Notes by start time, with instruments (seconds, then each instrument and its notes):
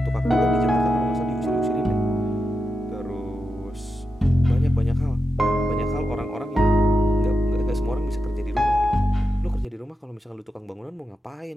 Already playing: upright bass C2, grand piano E5
0.25 grand piano A#3 D#4
0.31 grand piano E4 F#5
0.37 grand piano G#4
0.69 grand piano G#5
1.43 grand piano D#4 F#4
1.85 upright bass G#1
4.21 upright bass F1
5.38 grand piano G#3 C4 D#4 C6
6.20 muted upright bass stroke
6.55 upright bass G#1, grand piano D#4 F4 G#4 A#5
8.57 grand piano G#5
8.93 upright bass G1